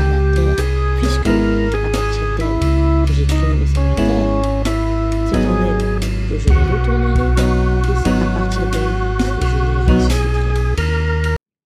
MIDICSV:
0, 0, Header, 1, 5, 480
1, 0, Start_track
1, 0, Key_signature, 5, "minor"
1, 0, Tempo, 680581
1, 1844, Time_signature, 4, 2, 24, 8
1, 8016, End_track
2, 0, Start_track
2, 0, Title_t, "Tonewheel organ"
2, 0, Program_c, 0, 16
2, 0, Note_on_c, 0, 67, 88
2, 414, Note_on_c, 0, 68, 92
2, 425, Note_off_c, 0, 67, 0
2, 861, Note_off_c, 0, 68, 0
2, 897, Note_on_c, 0, 70, 92
2, 1225, Note_off_c, 0, 70, 0
2, 1225, Note_on_c, 0, 68, 96
2, 1669, Note_off_c, 0, 68, 0
2, 1699, Note_on_c, 0, 64, 88
2, 2146, Note_off_c, 0, 64, 0
2, 2338, Note_on_c, 0, 63, 75
2, 2481, Note_off_c, 0, 63, 0
2, 2659, Note_on_c, 0, 61, 73
2, 3260, Note_off_c, 0, 61, 0
2, 3290, Note_on_c, 0, 64, 83
2, 3762, Note_on_c, 0, 68, 88
2, 3781, Note_off_c, 0, 64, 0
2, 4214, Note_off_c, 0, 68, 0
2, 4585, Note_on_c, 0, 66, 84
2, 7102, Note_off_c, 0, 66, 0
2, 7128, Note_on_c, 0, 68, 75
2, 7577, Note_off_c, 0, 68, 0
2, 7602, Note_on_c, 0, 70, 85
2, 8016, Note_off_c, 0, 70, 0
2, 8016, End_track
3, 0, Start_track
3, 0, Title_t, "Hollow-body jazz guitar"
3, 0, Program_c, 1, 26
3, 881, Note_on_c, 1, 56, 53
3, 886, Note_on_c, 1, 59, 62
3, 889, Note_on_c, 1, 64, 56
3, 1175, Note_off_c, 1, 56, 0
3, 1178, Note_off_c, 1, 59, 0
3, 1179, Note_off_c, 1, 64, 0
3, 2805, Note_on_c, 1, 56, 49
3, 2806, Note_on_c, 1, 59, 51
3, 2811, Note_on_c, 1, 64, 54
3, 3097, Note_off_c, 1, 56, 0
3, 3097, Note_off_c, 1, 59, 0
3, 3100, Note_off_c, 1, 64, 0
3, 3760, Note_on_c, 1, 54, 54
3, 3767, Note_on_c, 1, 59, 56
3, 3769, Note_on_c, 1, 63, 64
3, 4502, Note_off_c, 1, 54, 0
3, 4505, Note_off_c, 1, 59, 0
3, 4506, Note_off_c, 1, 63, 0
3, 5195, Note_on_c, 1, 54, 52
3, 5205, Note_on_c, 1, 59, 51
3, 5207, Note_on_c, 1, 63, 55
3, 5491, Note_off_c, 1, 54, 0
3, 5496, Note_off_c, 1, 59, 0
3, 5497, Note_off_c, 1, 63, 0
3, 5676, Note_on_c, 1, 54, 60
3, 5681, Note_on_c, 1, 59, 56
3, 5682, Note_on_c, 1, 63, 57
3, 6419, Note_off_c, 1, 54, 0
3, 6422, Note_off_c, 1, 59, 0
3, 6422, Note_off_c, 1, 63, 0
3, 6964, Note_on_c, 1, 54, 56
3, 6973, Note_on_c, 1, 59, 66
3, 6975, Note_on_c, 1, 63, 62
3, 7105, Note_off_c, 1, 54, 0
3, 7109, Note_off_c, 1, 59, 0
3, 7110, Note_off_c, 1, 63, 0
3, 8016, End_track
4, 0, Start_track
4, 0, Title_t, "Tonewheel organ"
4, 0, Program_c, 2, 16
4, 0, Note_on_c, 2, 37, 83
4, 379, Note_off_c, 2, 37, 0
4, 408, Note_on_c, 2, 36, 68
4, 857, Note_off_c, 2, 36, 0
4, 884, Note_on_c, 2, 32, 74
4, 1815, Note_off_c, 2, 32, 0
4, 1842, Note_on_c, 2, 37, 83
4, 2774, Note_off_c, 2, 37, 0
4, 2801, Note_on_c, 2, 32, 80
4, 3734, Note_off_c, 2, 32, 0
4, 3761, Note_on_c, 2, 32, 78
4, 4539, Note_off_c, 2, 32, 0
4, 4566, Note_on_c, 2, 39, 68
4, 4711, Note_off_c, 2, 39, 0
4, 4718, Note_on_c, 2, 35, 83
4, 5652, Note_off_c, 2, 35, 0
4, 5679, Note_on_c, 2, 32, 79
4, 6612, Note_off_c, 2, 32, 0
4, 6637, Note_on_c, 2, 35, 75
4, 7571, Note_off_c, 2, 35, 0
4, 7600, Note_on_c, 2, 39, 75
4, 8016, Note_off_c, 2, 39, 0
4, 8016, End_track
5, 0, Start_track
5, 0, Title_t, "Drums"
5, 252, Note_on_c, 9, 51, 44
5, 323, Note_off_c, 9, 51, 0
5, 406, Note_on_c, 9, 44, 50
5, 406, Note_on_c, 9, 51, 60
5, 477, Note_off_c, 9, 44, 0
5, 477, Note_off_c, 9, 51, 0
5, 727, Note_on_c, 9, 51, 45
5, 729, Note_on_c, 9, 38, 33
5, 798, Note_off_c, 9, 51, 0
5, 799, Note_off_c, 9, 38, 0
5, 882, Note_on_c, 9, 51, 56
5, 884, Note_on_c, 9, 36, 28
5, 953, Note_off_c, 9, 51, 0
5, 954, Note_off_c, 9, 36, 0
5, 1210, Note_on_c, 9, 51, 39
5, 1280, Note_off_c, 9, 51, 0
5, 1364, Note_on_c, 9, 44, 54
5, 1364, Note_on_c, 9, 51, 58
5, 1366, Note_on_c, 9, 37, 57
5, 1435, Note_off_c, 9, 44, 0
5, 1435, Note_off_c, 9, 51, 0
5, 1436, Note_off_c, 9, 37, 0
5, 1691, Note_on_c, 9, 51, 39
5, 1762, Note_off_c, 9, 51, 0
5, 1842, Note_on_c, 9, 36, 31
5, 1844, Note_on_c, 9, 51, 55
5, 1913, Note_off_c, 9, 36, 0
5, 1915, Note_off_c, 9, 51, 0
5, 2166, Note_on_c, 9, 51, 45
5, 2236, Note_off_c, 9, 51, 0
5, 2319, Note_on_c, 9, 44, 55
5, 2319, Note_on_c, 9, 51, 58
5, 2389, Note_off_c, 9, 44, 0
5, 2389, Note_off_c, 9, 51, 0
5, 2643, Note_on_c, 9, 51, 44
5, 2714, Note_off_c, 9, 51, 0
5, 2801, Note_on_c, 9, 36, 33
5, 2801, Note_on_c, 9, 51, 52
5, 2871, Note_off_c, 9, 36, 0
5, 2872, Note_off_c, 9, 51, 0
5, 3127, Note_on_c, 9, 51, 40
5, 3198, Note_off_c, 9, 51, 0
5, 3280, Note_on_c, 9, 44, 58
5, 3280, Note_on_c, 9, 51, 62
5, 3282, Note_on_c, 9, 37, 56
5, 3351, Note_off_c, 9, 44, 0
5, 3351, Note_off_c, 9, 51, 0
5, 3352, Note_off_c, 9, 37, 0
5, 3609, Note_on_c, 9, 51, 39
5, 3680, Note_off_c, 9, 51, 0
5, 3762, Note_on_c, 9, 36, 32
5, 3765, Note_on_c, 9, 51, 48
5, 3833, Note_off_c, 9, 36, 0
5, 3835, Note_off_c, 9, 51, 0
5, 4087, Note_on_c, 9, 51, 42
5, 4158, Note_off_c, 9, 51, 0
5, 4243, Note_on_c, 9, 44, 48
5, 4243, Note_on_c, 9, 51, 59
5, 4314, Note_off_c, 9, 44, 0
5, 4314, Note_off_c, 9, 51, 0
5, 4566, Note_on_c, 9, 36, 84
5, 4566, Note_on_c, 9, 51, 66
5, 4636, Note_off_c, 9, 36, 0
5, 4637, Note_off_c, 9, 51, 0
5, 5046, Note_on_c, 9, 36, 47
5, 5047, Note_on_c, 9, 51, 38
5, 5116, Note_off_c, 9, 36, 0
5, 5118, Note_off_c, 9, 51, 0
5, 5199, Note_on_c, 9, 44, 51
5, 5199, Note_on_c, 9, 51, 62
5, 5201, Note_on_c, 9, 37, 59
5, 5270, Note_off_c, 9, 44, 0
5, 5270, Note_off_c, 9, 51, 0
5, 5271, Note_off_c, 9, 37, 0
5, 5526, Note_on_c, 9, 51, 40
5, 5596, Note_off_c, 9, 51, 0
5, 5678, Note_on_c, 9, 51, 60
5, 5680, Note_on_c, 9, 36, 31
5, 5748, Note_off_c, 9, 51, 0
5, 5750, Note_off_c, 9, 36, 0
5, 6006, Note_on_c, 9, 51, 43
5, 6077, Note_off_c, 9, 51, 0
5, 6154, Note_on_c, 9, 44, 54
5, 6154, Note_on_c, 9, 51, 57
5, 6224, Note_off_c, 9, 44, 0
5, 6224, Note_off_c, 9, 51, 0
5, 6484, Note_on_c, 9, 51, 45
5, 6485, Note_on_c, 9, 38, 35
5, 6554, Note_off_c, 9, 51, 0
5, 6556, Note_off_c, 9, 38, 0
5, 6639, Note_on_c, 9, 51, 55
5, 6640, Note_on_c, 9, 36, 29
5, 6710, Note_off_c, 9, 51, 0
5, 6711, Note_off_c, 9, 36, 0
5, 6966, Note_on_c, 9, 36, 54
5, 6966, Note_on_c, 9, 51, 43
5, 7036, Note_off_c, 9, 36, 0
5, 7037, Note_off_c, 9, 51, 0
5, 7121, Note_on_c, 9, 44, 55
5, 7121, Note_on_c, 9, 51, 59
5, 7122, Note_on_c, 9, 37, 54
5, 7191, Note_off_c, 9, 44, 0
5, 7191, Note_off_c, 9, 51, 0
5, 7193, Note_off_c, 9, 37, 0
5, 7444, Note_on_c, 9, 51, 43
5, 7514, Note_off_c, 9, 51, 0
5, 7598, Note_on_c, 9, 51, 56
5, 7599, Note_on_c, 9, 36, 30
5, 7669, Note_off_c, 9, 51, 0
5, 7670, Note_off_c, 9, 36, 0
5, 7926, Note_on_c, 9, 51, 42
5, 7996, Note_off_c, 9, 51, 0
5, 8016, End_track
0, 0, End_of_file